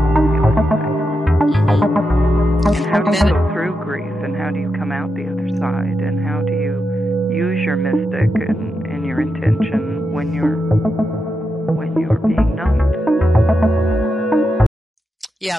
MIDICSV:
0, 0, Header, 1, 4, 480
1, 0, Start_track
1, 0, Key_signature, 3, "major"
1, 0, Tempo, 555556
1, 1093, Time_signature, 4, 2, 24, 8
1, 12671, End_track
2, 0, Start_track
2, 0, Title_t, "Ambient pad"
2, 0, Program_c, 0, 92
2, 0, Note_on_c, 0, 51, 83
2, 0, Note_on_c, 0, 62, 74
2, 0, Note_on_c, 0, 67, 84
2, 1073, Note_off_c, 0, 51, 0
2, 1073, Note_off_c, 0, 67, 0
2, 1094, Note_on_c, 0, 52, 81
2, 1094, Note_on_c, 0, 68, 90
2, 1095, Note_on_c, 0, 66, 74
2, 2978, Note_off_c, 0, 62, 0
2, 2994, Note_off_c, 0, 52, 0
2, 2994, Note_off_c, 0, 66, 0
2, 2994, Note_off_c, 0, 68, 0
2, 3012, Note_on_c, 0, 45, 73
2, 3012, Note_on_c, 0, 54, 69
2, 3012, Note_on_c, 0, 61, 66
2, 3013, Note_on_c, 0, 71, 82
2, 6818, Note_off_c, 0, 45, 0
2, 6818, Note_off_c, 0, 54, 0
2, 6818, Note_off_c, 0, 61, 0
2, 6818, Note_off_c, 0, 71, 0
2, 6851, Note_on_c, 0, 42, 77
2, 6851, Note_on_c, 0, 52, 70
2, 6851, Note_on_c, 0, 69, 83
2, 10657, Note_off_c, 0, 42, 0
2, 10657, Note_off_c, 0, 52, 0
2, 10657, Note_off_c, 0, 69, 0
2, 10691, Note_on_c, 0, 66, 70
2, 10691, Note_on_c, 0, 73, 90
2, 10692, Note_on_c, 0, 57, 78
2, 10692, Note_on_c, 0, 71, 75
2, 12671, Note_off_c, 0, 57, 0
2, 12671, Note_off_c, 0, 66, 0
2, 12671, Note_off_c, 0, 71, 0
2, 12671, Note_off_c, 0, 73, 0
2, 12671, End_track
3, 0, Start_track
3, 0, Title_t, "Acid bass"
3, 0, Program_c, 1, 38
3, 133, Note_on_c, 1, 63, 79
3, 227, Note_off_c, 1, 63, 0
3, 374, Note_on_c, 1, 45, 78
3, 436, Note_off_c, 1, 45, 0
3, 493, Note_on_c, 1, 57, 77
3, 530, Note_off_c, 1, 57, 0
3, 612, Note_on_c, 1, 57, 84
3, 650, Note_off_c, 1, 57, 0
3, 1213, Note_on_c, 1, 62, 77
3, 1308, Note_off_c, 1, 62, 0
3, 1452, Note_on_c, 1, 44, 80
3, 1515, Note_off_c, 1, 44, 0
3, 1572, Note_on_c, 1, 56, 81
3, 1610, Note_off_c, 1, 56, 0
3, 1691, Note_on_c, 1, 56, 76
3, 1730, Note_off_c, 1, 56, 0
3, 2292, Note_on_c, 1, 56, 77
3, 2355, Note_off_c, 1, 56, 0
3, 2532, Note_on_c, 1, 56, 101
3, 2595, Note_off_c, 1, 56, 0
3, 2651, Note_on_c, 1, 56, 80
3, 2715, Note_off_c, 1, 56, 0
3, 2771, Note_on_c, 1, 56, 99
3, 2835, Note_off_c, 1, 56, 0
3, 6851, Note_on_c, 1, 63, 77
3, 6947, Note_off_c, 1, 63, 0
3, 7091, Note_on_c, 1, 45, 73
3, 7155, Note_off_c, 1, 45, 0
3, 7212, Note_on_c, 1, 57, 76
3, 7250, Note_off_c, 1, 57, 0
3, 7332, Note_on_c, 1, 57, 76
3, 7370, Note_off_c, 1, 57, 0
3, 7931, Note_on_c, 1, 63, 72
3, 8027, Note_off_c, 1, 63, 0
3, 8172, Note_on_c, 1, 45, 75
3, 8235, Note_off_c, 1, 45, 0
3, 8292, Note_on_c, 1, 57, 76
3, 8330, Note_off_c, 1, 57, 0
3, 8411, Note_on_c, 1, 57, 72
3, 8450, Note_off_c, 1, 57, 0
3, 9012, Note_on_c, 1, 63, 73
3, 9107, Note_off_c, 1, 63, 0
3, 9252, Note_on_c, 1, 45, 77
3, 9316, Note_off_c, 1, 45, 0
3, 9372, Note_on_c, 1, 57, 73
3, 9410, Note_off_c, 1, 57, 0
3, 9492, Note_on_c, 1, 57, 69
3, 9530, Note_off_c, 1, 57, 0
3, 10093, Note_on_c, 1, 52, 74
3, 10156, Note_off_c, 1, 52, 0
3, 10332, Note_on_c, 1, 64, 74
3, 10396, Note_off_c, 1, 64, 0
3, 10452, Note_on_c, 1, 45, 74
3, 10490, Note_off_c, 1, 45, 0
3, 10572, Note_on_c, 1, 57, 92
3, 10636, Note_off_c, 1, 57, 0
3, 10692, Note_on_c, 1, 57, 83
3, 10730, Note_off_c, 1, 57, 0
3, 11292, Note_on_c, 1, 63, 76
3, 11387, Note_off_c, 1, 63, 0
3, 11532, Note_on_c, 1, 45, 76
3, 11596, Note_off_c, 1, 45, 0
3, 11652, Note_on_c, 1, 57, 83
3, 11690, Note_off_c, 1, 57, 0
3, 11771, Note_on_c, 1, 57, 80
3, 11810, Note_off_c, 1, 57, 0
3, 12372, Note_on_c, 1, 63, 76
3, 12467, Note_off_c, 1, 63, 0
3, 12612, Note_on_c, 1, 45, 85
3, 12671, Note_off_c, 1, 45, 0
3, 12671, End_track
4, 0, Start_track
4, 0, Title_t, "FM bass"
4, 0, Program_c, 2, 39
4, 0, Note_on_c, 2, 34, 78
4, 494, Note_on_c, 2, 39, 84
4, 507, Note_off_c, 2, 34, 0
4, 594, Note_off_c, 2, 39, 0
4, 1094, Note_on_c, 2, 40, 102
4, 1194, Note_off_c, 2, 40, 0
4, 1333, Note_on_c, 2, 44, 97
4, 1433, Note_off_c, 2, 44, 0
4, 1452, Note_on_c, 2, 44, 91
4, 1553, Note_off_c, 2, 44, 0
4, 1814, Note_on_c, 2, 35, 79
4, 2382, Note_off_c, 2, 35, 0
4, 2772, Note_on_c, 2, 38, 102
4, 2873, Note_off_c, 2, 38, 0
4, 2893, Note_on_c, 2, 40, 85
4, 2993, Note_off_c, 2, 40, 0
4, 10692, Note_on_c, 2, 33, 96
4, 10793, Note_off_c, 2, 33, 0
4, 10932, Note_on_c, 2, 37, 91
4, 11033, Note_off_c, 2, 37, 0
4, 11053, Note_on_c, 2, 37, 91
4, 11153, Note_off_c, 2, 37, 0
4, 11412, Note_on_c, 2, 40, 83
4, 12012, Note_on_c, 2, 33, 83
4, 12025, Note_off_c, 2, 40, 0
4, 12113, Note_off_c, 2, 33, 0
4, 12611, Note_on_c, 2, 33, 97
4, 12671, Note_off_c, 2, 33, 0
4, 12671, End_track
0, 0, End_of_file